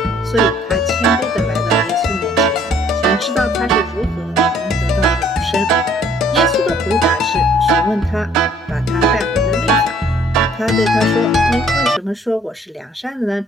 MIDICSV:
0, 0, Header, 1, 6, 480
1, 0, Start_track
1, 0, Key_signature, 3, "major"
1, 0, Tempo, 332410
1, 71, Time_signature, 4, 2, 24, 8
1, 17280, End_track
2, 0, Start_track
2, 0, Title_t, "Mandolin"
2, 0, Program_c, 0, 25
2, 15426, Note_on_c, 0, 76, 95
2, 15668, Note_off_c, 0, 76, 0
2, 15685, Note_on_c, 0, 80, 87
2, 15895, Note_off_c, 0, 80, 0
2, 15900, Note_on_c, 0, 81, 85
2, 16372, Note_off_c, 0, 81, 0
2, 16378, Note_on_c, 0, 80, 103
2, 16633, Note_off_c, 0, 80, 0
2, 16639, Note_on_c, 0, 78, 87
2, 16849, Note_off_c, 0, 78, 0
2, 16862, Note_on_c, 0, 76, 94
2, 17124, Note_on_c, 0, 74, 97
2, 17133, Note_off_c, 0, 76, 0
2, 17280, Note_off_c, 0, 74, 0
2, 17280, End_track
3, 0, Start_track
3, 0, Title_t, "Steel-string acoustic guitar"
3, 0, Program_c, 1, 25
3, 0, Note_on_c, 1, 69, 85
3, 502, Note_off_c, 1, 69, 0
3, 1018, Note_on_c, 1, 73, 90
3, 1275, Note_off_c, 1, 73, 0
3, 1285, Note_on_c, 1, 76, 100
3, 1496, Note_off_c, 1, 76, 0
3, 1502, Note_on_c, 1, 78, 110
3, 1757, Note_off_c, 1, 78, 0
3, 1763, Note_on_c, 1, 74, 103
3, 1979, Note_off_c, 1, 74, 0
3, 1993, Note_on_c, 1, 73, 81
3, 2234, Note_off_c, 1, 73, 0
3, 2240, Note_on_c, 1, 74, 96
3, 2458, Note_off_c, 1, 74, 0
3, 2472, Note_on_c, 1, 76, 92
3, 2722, Note_off_c, 1, 76, 0
3, 2733, Note_on_c, 1, 77, 109
3, 2942, Note_off_c, 1, 77, 0
3, 2947, Note_on_c, 1, 76, 94
3, 3200, Note_off_c, 1, 76, 0
3, 3204, Note_on_c, 1, 69, 54
3, 3420, Note_off_c, 1, 69, 0
3, 3426, Note_on_c, 1, 73, 88
3, 3690, Note_off_c, 1, 73, 0
3, 3690, Note_on_c, 1, 76, 101
3, 3903, Note_off_c, 1, 76, 0
3, 3911, Note_on_c, 1, 78, 101
3, 4162, Note_off_c, 1, 78, 0
3, 4173, Note_on_c, 1, 74, 98
3, 4377, Note_off_c, 1, 74, 0
3, 4383, Note_on_c, 1, 71, 96
3, 4644, Note_off_c, 1, 71, 0
3, 4644, Note_on_c, 1, 73, 92
3, 4852, Note_off_c, 1, 73, 0
3, 4858, Note_on_c, 1, 74, 102
3, 5115, Note_off_c, 1, 74, 0
3, 5122, Note_on_c, 1, 66, 98
3, 5256, Note_off_c, 1, 66, 0
3, 6306, Note_on_c, 1, 78, 92
3, 6559, Note_off_c, 1, 78, 0
3, 6567, Note_on_c, 1, 75, 85
3, 6782, Note_off_c, 1, 75, 0
3, 6793, Note_on_c, 1, 76, 104
3, 7043, Note_off_c, 1, 76, 0
3, 7063, Note_on_c, 1, 74, 90
3, 7270, Note_off_c, 1, 74, 0
3, 7270, Note_on_c, 1, 76, 85
3, 7533, Note_off_c, 1, 76, 0
3, 7533, Note_on_c, 1, 78, 90
3, 7737, Note_off_c, 1, 78, 0
3, 7737, Note_on_c, 1, 80, 81
3, 7994, Note_off_c, 1, 80, 0
3, 8000, Note_on_c, 1, 81, 119
3, 8218, Note_off_c, 1, 81, 0
3, 8227, Note_on_c, 1, 78, 93
3, 8478, Note_on_c, 1, 75, 97
3, 8480, Note_off_c, 1, 78, 0
3, 8689, Note_off_c, 1, 75, 0
3, 8694, Note_on_c, 1, 76, 99
3, 8954, Note_off_c, 1, 76, 0
3, 8963, Note_on_c, 1, 74, 96
3, 9189, Note_off_c, 1, 74, 0
3, 9189, Note_on_c, 1, 73, 83
3, 9441, Note_off_c, 1, 73, 0
3, 9441, Note_on_c, 1, 72, 90
3, 9646, Note_off_c, 1, 72, 0
3, 9652, Note_on_c, 1, 71, 74
3, 9816, Note_off_c, 1, 71, 0
3, 9816, Note_on_c, 1, 76, 81
3, 9973, Note_on_c, 1, 80, 93
3, 9978, Note_off_c, 1, 76, 0
3, 10124, Note_off_c, 1, 80, 0
3, 10130, Note_on_c, 1, 83, 107
3, 10391, Note_off_c, 1, 83, 0
3, 10397, Note_on_c, 1, 81, 104
3, 10609, Note_off_c, 1, 81, 0
3, 10609, Note_on_c, 1, 80, 90
3, 11359, Note_off_c, 1, 80, 0
3, 12812, Note_on_c, 1, 64, 88
3, 13024, Note_off_c, 1, 64, 0
3, 13034, Note_on_c, 1, 68, 86
3, 13283, Note_off_c, 1, 68, 0
3, 13291, Note_on_c, 1, 71, 95
3, 13503, Note_off_c, 1, 71, 0
3, 13513, Note_on_c, 1, 73, 92
3, 13762, Note_off_c, 1, 73, 0
3, 13763, Note_on_c, 1, 76, 94
3, 13972, Note_off_c, 1, 76, 0
3, 13977, Note_on_c, 1, 80, 114
3, 14234, Note_off_c, 1, 80, 0
3, 14243, Note_on_c, 1, 76, 93
3, 15258, Note_off_c, 1, 76, 0
3, 15425, Note_on_c, 1, 45, 81
3, 15888, Note_on_c, 1, 52, 85
3, 15900, Note_on_c, 1, 57, 92
3, 15913, Note_on_c, 1, 61, 98
3, 15915, Note_on_c, 1, 64, 94
3, 16343, Note_off_c, 1, 45, 0
3, 16356, Note_off_c, 1, 52, 0
3, 16362, Note_off_c, 1, 57, 0
3, 16369, Note_off_c, 1, 61, 0
3, 16370, Note_off_c, 1, 64, 0
3, 16377, Note_on_c, 1, 47, 93
3, 16841, Note_off_c, 1, 47, 0
3, 16859, Note_on_c, 1, 49, 87
3, 17280, Note_off_c, 1, 49, 0
3, 17280, End_track
4, 0, Start_track
4, 0, Title_t, "Mandolin"
4, 0, Program_c, 2, 25
4, 536, Note_on_c, 2, 57, 84
4, 543, Note_on_c, 2, 64, 88
4, 549, Note_on_c, 2, 73, 104
4, 554, Note_on_c, 2, 81, 86
4, 684, Note_off_c, 2, 57, 0
4, 688, Note_off_c, 2, 64, 0
4, 690, Note_off_c, 2, 73, 0
4, 693, Note_off_c, 2, 81, 0
4, 1494, Note_on_c, 2, 57, 88
4, 1502, Note_on_c, 2, 64, 92
4, 1505, Note_on_c, 2, 73, 97
4, 1509, Note_on_c, 2, 81, 102
4, 1643, Note_off_c, 2, 57, 0
4, 1647, Note_off_c, 2, 64, 0
4, 1648, Note_off_c, 2, 73, 0
4, 1650, Note_off_c, 2, 81, 0
4, 2455, Note_on_c, 2, 57, 97
4, 2460, Note_on_c, 2, 64, 95
4, 2466, Note_on_c, 2, 73, 100
4, 2470, Note_on_c, 2, 81, 108
4, 2603, Note_off_c, 2, 57, 0
4, 2606, Note_off_c, 2, 64, 0
4, 2609, Note_off_c, 2, 73, 0
4, 2611, Note_off_c, 2, 81, 0
4, 3416, Note_on_c, 2, 57, 91
4, 3420, Note_on_c, 2, 64, 98
4, 3425, Note_on_c, 2, 73, 92
4, 3432, Note_on_c, 2, 81, 107
4, 3564, Note_off_c, 2, 57, 0
4, 3566, Note_off_c, 2, 64, 0
4, 3568, Note_off_c, 2, 73, 0
4, 3571, Note_off_c, 2, 81, 0
4, 4375, Note_on_c, 2, 57, 88
4, 4382, Note_on_c, 2, 66, 88
4, 4388, Note_on_c, 2, 74, 93
4, 4391, Note_on_c, 2, 81, 89
4, 4523, Note_off_c, 2, 57, 0
4, 4527, Note_off_c, 2, 66, 0
4, 4529, Note_off_c, 2, 74, 0
4, 4531, Note_off_c, 2, 81, 0
4, 5333, Note_on_c, 2, 57, 90
4, 5340, Note_on_c, 2, 66, 95
4, 5346, Note_on_c, 2, 74, 98
4, 5351, Note_on_c, 2, 81, 100
4, 5482, Note_off_c, 2, 57, 0
4, 5485, Note_off_c, 2, 66, 0
4, 5489, Note_off_c, 2, 74, 0
4, 5491, Note_off_c, 2, 81, 0
4, 6297, Note_on_c, 2, 59, 84
4, 6305, Note_on_c, 2, 64, 96
4, 6311, Note_on_c, 2, 71, 96
4, 6315, Note_on_c, 2, 80, 95
4, 6444, Note_off_c, 2, 59, 0
4, 6448, Note_off_c, 2, 64, 0
4, 6451, Note_off_c, 2, 71, 0
4, 6453, Note_off_c, 2, 80, 0
4, 7253, Note_on_c, 2, 59, 84
4, 7258, Note_on_c, 2, 64, 90
4, 7262, Note_on_c, 2, 71, 102
4, 7268, Note_on_c, 2, 80, 103
4, 7403, Note_off_c, 2, 59, 0
4, 7405, Note_off_c, 2, 64, 0
4, 7407, Note_off_c, 2, 71, 0
4, 7410, Note_off_c, 2, 80, 0
4, 8214, Note_on_c, 2, 59, 89
4, 8221, Note_on_c, 2, 64, 90
4, 8225, Note_on_c, 2, 71, 93
4, 8231, Note_on_c, 2, 80, 94
4, 8363, Note_off_c, 2, 59, 0
4, 8366, Note_off_c, 2, 64, 0
4, 8368, Note_off_c, 2, 71, 0
4, 8371, Note_off_c, 2, 80, 0
4, 9171, Note_on_c, 2, 59, 82
4, 9181, Note_on_c, 2, 64, 96
4, 9185, Note_on_c, 2, 71, 95
4, 9190, Note_on_c, 2, 80, 104
4, 9321, Note_off_c, 2, 59, 0
4, 9326, Note_off_c, 2, 64, 0
4, 9328, Note_off_c, 2, 71, 0
4, 9331, Note_off_c, 2, 80, 0
4, 10131, Note_on_c, 2, 59, 88
4, 10139, Note_on_c, 2, 64, 86
4, 10145, Note_on_c, 2, 71, 85
4, 10145, Note_on_c, 2, 80, 110
4, 10281, Note_off_c, 2, 59, 0
4, 10285, Note_off_c, 2, 64, 0
4, 10288, Note_off_c, 2, 71, 0
4, 10288, Note_off_c, 2, 80, 0
4, 11094, Note_on_c, 2, 59, 93
4, 11099, Note_on_c, 2, 64, 83
4, 11103, Note_on_c, 2, 71, 92
4, 11107, Note_on_c, 2, 80, 96
4, 11242, Note_off_c, 2, 59, 0
4, 11245, Note_off_c, 2, 64, 0
4, 11247, Note_off_c, 2, 71, 0
4, 11249, Note_off_c, 2, 80, 0
4, 12053, Note_on_c, 2, 59, 91
4, 12057, Note_on_c, 2, 64, 95
4, 12064, Note_on_c, 2, 71, 90
4, 12069, Note_on_c, 2, 80, 94
4, 12202, Note_off_c, 2, 59, 0
4, 12204, Note_off_c, 2, 64, 0
4, 12207, Note_off_c, 2, 71, 0
4, 12210, Note_off_c, 2, 80, 0
4, 13015, Note_on_c, 2, 59, 82
4, 13020, Note_on_c, 2, 64, 87
4, 13026, Note_on_c, 2, 71, 93
4, 13034, Note_on_c, 2, 80, 99
4, 13163, Note_off_c, 2, 59, 0
4, 13165, Note_off_c, 2, 64, 0
4, 13168, Note_off_c, 2, 71, 0
4, 13172, Note_off_c, 2, 80, 0
4, 13979, Note_on_c, 2, 57, 90
4, 13986, Note_on_c, 2, 64, 95
4, 13991, Note_on_c, 2, 73, 96
4, 13996, Note_on_c, 2, 81, 96
4, 14124, Note_off_c, 2, 57, 0
4, 14128, Note_off_c, 2, 64, 0
4, 14130, Note_off_c, 2, 73, 0
4, 14133, Note_off_c, 2, 81, 0
4, 14937, Note_on_c, 2, 57, 86
4, 14944, Note_on_c, 2, 64, 99
4, 14950, Note_on_c, 2, 73, 92
4, 14954, Note_on_c, 2, 81, 97
4, 15083, Note_off_c, 2, 57, 0
4, 15087, Note_off_c, 2, 64, 0
4, 15090, Note_off_c, 2, 73, 0
4, 15092, Note_off_c, 2, 81, 0
4, 17280, End_track
5, 0, Start_track
5, 0, Title_t, "Five-string banjo"
5, 0, Program_c, 3, 105
5, 554, Note_on_c, 3, 57, 70
5, 562, Note_on_c, 3, 61, 70
5, 565, Note_on_c, 3, 64, 68
5, 667, Note_off_c, 3, 57, 0
5, 668, Note_off_c, 3, 61, 0
5, 671, Note_off_c, 3, 64, 0
5, 1516, Note_on_c, 3, 57, 68
5, 1522, Note_on_c, 3, 61, 68
5, 1529, Note_on_c, 3, 64, 65
5, 1627, Note_off_c, 3, 57, 0
5, 1630, Note_off_c, 3, 61, 0
5, 1632, Note_off_c, 3, 64, 0
5, 2469, Note_on_c, 3, 57, 69
5, 2480, Note_on_c, 3, 61, 69
5, 2483, Note_on_c, 3, 64, 71
5, 2585, Note_off_c, 3, 57, 0
5, 2586, Note_off_c, 3, 61, 0
5, 2590, Note_off_c, 3, 64, 0
5, 3428, Note_on_c, 3, 57, 67
5, 3439, Note_on_c, 3, 61, 68
5, 3439, Note_on_c, 3, 64, 64
5, 3544, Note_off_c, 3, 57, 0
5, 3547, Note_off_c, 3, 61, 0
5, 3548, Note_off_c, 3, 64, 0
5, 4392, Note_on_c, 3, 57, 70
5, 4396, Note_on_c, 3, 62, 71
5, 4404, Note_on_c, 3, 66, 69
5, 4505, Note_off_c, 3, 57, 0
5, 4508, Note_off_c, 3, 62, 0
5, 4509, Note_off_c, 3, 66, 0
5, 5357, Note_on_c, 3, 57, 68
5, 5363, Note_on_c, 3, 62, 68
5, 5366, Note_on_c, 3, 66, 72
5, 5468, Note_off_c, 3, 57, 0
5, 5469, Note_off_c, 3, 62, 0
5, 5472, Note_off_c, 3, 66, 0
5, 6321, Note_on_c, 3, 59, 71
5, 6330, Note_on_c, 3, 64, 71
5, 6335, Note_off_c, 3, 64, 0
5, 6335, Note_on_c, 3, 64, 67
5, 6364, Note_off_c, 3, 64, 0
5, 6431, Note_off_c, 3, 59, 0
5, 7277, Note_on_c, 3, 59, 65
5, 7282, Note_on_c, 3, 64, 64
5, 7295, Note_off_c, 3, 64, 0
5, 7295, Note_on_c, 3, 64, 68
5, 7389, Note_off_c, 3, 59, 0
5, 7392, Note_off_c, 3, 64, 0
5, 8238, Note_on_c, 3, 59, 74
5, 8242, Note_on_c, 3, 64, 72
5, 8245, Note_off_c, 3, 64, 0
5, 8245, Note_on_c, 3, 64, 68
5, 8348, Note_off_c, 3, 59, 0
5, 8351, Note_off_c, 3, 64, 0
5, 9200, Note_on_c, 3, 59, 64
5, 9205, Note_on_c, 3, 64, 70
5, 9213, Note_off_c, 3, 64, 0
5, 9213, Note_on_c, 3, 64, 72
5, 9309, Note_off_c, 3, 59, 0
5, 9313, Note_off_c, 3, 64, 0
5, 10156, Note_on_c, 3, 59, 71
5, 10162, Note_on_c, 3, 64, 70
5, 10167, Note_off_c, 3, 64, 0
5, 10167, Note_on_c, 3, 64, 70
5, 10267, Note_off_c, 3, 59, 0
5, 10271, Note_off_c, 3, 64, 0
5, 11117, Note_on_c, 3, 59, 68
5, 11123, Note_on_c, 3, 64, 70
5, 11131, Note_off_c, 3, 64, 0
5, 11131, Note_on_c, 3, 64, 67
5, 11228, Note_off_c, 3, 59, 0
5, 11233, Note_off_c, 3, 64, 0
5, 12070, Note_on_c, 3, 59, 68
5, 12079, Note_on_c, 3, 64, 72
5, 12081, Note_off_c, 3, 64, 0
5, 12081, Note_on_c, 3, 64, 73
5, 12110, Note_off_c, 3, 64, 0
5, 12185, Note_off_c, 3, 59, 0
5, 13038, Note_on_c, 3, 59, 70
5, 13046, Note_on_c, 3, 64, 68
5, 13047, Note_off_c, 3, 64, 0
5, 13047, Note_on_c, 3, 64, 69
5, 13148, Note_off_c, 3, 59, 0
5, 13152, Note_off_c, 3, 64, 0
5, 13993, Note_on_c, 3, 57, 67
5, 13998, Note_on_c, 3, 61, 71
5, 14002, Note_on_c, 3, 64, 71
5, 14105, Note_off_c, 3, 57, 0
5, 14105, Note_off_c, 3, 61, 0
5, 14109, Note_off_c, 3, 64, 0
5, 14955, Note_on_c, 3, 57, 69
5, 14961, Note_on_c, 3, 61, 68
5, 14967, Note_on_c, 3, 64, 71
5, 15066, Note_off_c, 3, 57, 0
5, 15067, Note_off_c, 3, 61, 0
5, 15071, Note_off_c, 3, 64, 0
5, 17280, End_track
6, 0, Start_track
6, 0, Title_t, "Upright bass"
6, 0, Program_c, 4, 32
6, 66, Note_on_c, 4, 33, 94
6, 674, Note_off_c, 4, 33, 0
6, 1025, Note_on_c, 4, 40, 90
6, 1633, Note_off_c, 4, 40, 0
6, 1990, Note_on_c, 4, 33, 97
6, 2597, Note_off_c, 4, 33, 0
6, 2948, Note_on_c, 4, 40, 82
6, 3556, Note_off_c, 4, 40, 0
6, 3905, Note_on_c, 4, 38, 96
6, 4513, Note_off_c, 4, 38, 0
6, 4869, Note_on_c, 4, 37, 89
6, 5277, Note_off_c, 4, 37, 0
6, 5349, Note_on_c, 4, 38, 85
6, 5757, Note_off_c, 4, 38, 0
6, 5822, Note_on_c, 4, 40, 96
6, 6432, Note_off_c, 4, 40, 0
6, 6783, Note_on_c, 4, 35, 83
6, 7392, Note_off_c, 4, 35, 0
6, 7741, Note_on_c, 4, 40, 96
6, 8351, Note_off_c, 4, 40, 0
6, 8700, Note_on_c, 4, 35, 83
6, 9310, Note_off_c, 4, 35, 0
6, 9662, Note_on_c, 4, 40, 98
6, 10271, Note_off_c, 4, 40, 0
6, 10612, Note_on_c, 4, 35, 82
6, 11224, Note_off_c, 4, 35, 0
6, 11581, Note_on_c, 4, 40, 96
6, 12190, Note_off_c, 4, 40, 0
6, 12540, Note_on_c, 4, 35, 88
6, 13150, Note_off_c, 4, 35, 0
6, 13506, Note_on_c, 4, 33, 96
6, 14114, Note_off_c, 4, 33, 0
6, 14466, Note_on_c, 4, 28, 90
6, 15074, Note_off_c, 4, 28, 0
6, 15419, Note_on_c, 4, 33, 95
6, 16029, Note_off_c, 4, 33, 0
6, 16375, Note_on_c, 4, 28, 86
6, 16987, Note_off_c, 4, 28, 0
6, 17280, End_track
0, 0, End_of_file